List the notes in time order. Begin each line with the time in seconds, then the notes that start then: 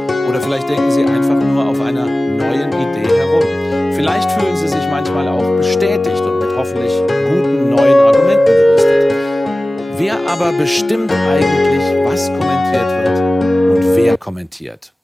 Already playing: C#3 G#3 G#4
0.09 F#4
0.43 F4
0.77 C#4
1.07 C#3
1.41 G#3
1.74 F4
2.07 G#4
2.40 D#3
2.72 F3
3.04 F#2
3.09 A#4
3.41 G#4
3.72 C#4
4.08 F#4
4.39 G#4
4.72 F#4
5.05 F#2
5.40 A#3
5.73 C#4
6.06 F#4
6.41 C#4
6.76 A#3
7.08 C#3 G#4
7.44 C#4
7.77 C#5
8.13 C5
8.46 A#4
8.78 G#4
9.10 C#3
9.46 G#3
9.78 F4
10.12 F4
10.28 G#4
10.44 F4
10.77 G#3
11.09 F#2 F#3 A#3 C#4 A#4
11.41 G#4
12.07 C#4
12.41 F#4
12.74 C#4
13.06 F#2
13.41 A#3
13.75 A#3
14.09 A#3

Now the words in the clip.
oder vielleicht denken Sie einfach nur auf einer neuen Idee herum. Vielleicht fühlen Sie sich manchmal auch bestätigt und mit hoffentlich guten neuen Argumenten gerüstet. Wer aber bestimmt eigentlich, was kommentiert wird und wer kommentiert?